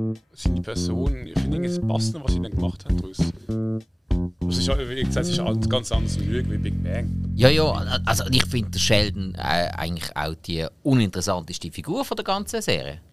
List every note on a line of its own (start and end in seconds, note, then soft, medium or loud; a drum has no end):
0.15 closed hi-hat medium
0.45 0.59 F2 medium
0.45 kick medium
0.45 closed hi-hat medium
0.76 1.02 F2 medium
0.76 closed hi-hat soft
1.06 kick medium
1.06 closed hi-hat medium
1.22 muted fingered electric bass stroke soft
1.36 1.53 C2 medium
1.36 snare medium
1.36 closed hi-hat medium
1.51 1.78 F3 medium
1.67 closed hi-hat medium
1.82 2.09 A2 medium
1.98 closed hi-hat soft
2.28 2.41 F2 medium
2.28 kick medium
2.28 closed hi-hat medium
2.58 2.71 F2 medium
2.58 closed hi-hat soft
2.73 muted fingered electric bass stroke soft
2.89 3.02 F2 medium
2.89 kick medium
2.89 closed hi-hat medium
3.04 muted fingered electric bass stroke soft
3.19 3.32 E2 medium
3.19 snare loud
3.19 closed hi-hat medium
3.34 muted fingered electric bass stroke soft
3.49 3.76 A2 medium
3.49 closed hi-hat medium
3.80 closed hi-hat soft
4.11 4.24 F2 medium
4.11 kick medium
4.11 closed hi-hat medium
4.41 4.68 F2 medium
4.41 closed hi-hat soft
4.72 kick medium
4.72 closed hi-hat soft
4.87 muted fingered electric bass stroke soft
5.02 5.19 C2 medium
5.02 snare soft
5.17 5.44 F3 medium
5.33 high tom medium
5.48 5.74 A2 medium
5.48 mid tom soft
5.63 mid tom medium
5.93 9.81 F1 medium
5.93 kick medium
5.93 crash medium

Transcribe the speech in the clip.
seine Person, ich finde es passt noch, was sie dann gemacht haben daraus. Aber es ist, wie gesagt, es ist ein ganz anderes Lüge wie Big Bang. Ja, ja, also ich finde Sheldon äh, eigentlich auch die uninteressanteste Figur von der ganzen Serie.